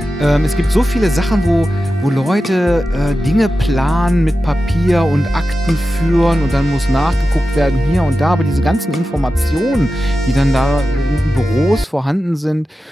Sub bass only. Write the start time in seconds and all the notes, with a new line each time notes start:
0.02 G1
1.45 G2
2.85 D1
3.26 G1
4.70 G2
5.28 G1
6.50 G1
7.94 G2
8.53 D2
9.34 D2
9.75 G1
11.18 G2
11.77 G1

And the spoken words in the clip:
Ähm, es gibt so viele Sachen, wo, wo Leute äh, Dinge planen mit Papier und Akten führen und dann muss nachgeguckt werden hier und da. Aber diese ganzen Informationen, die dann da in Büros vorhanden sind,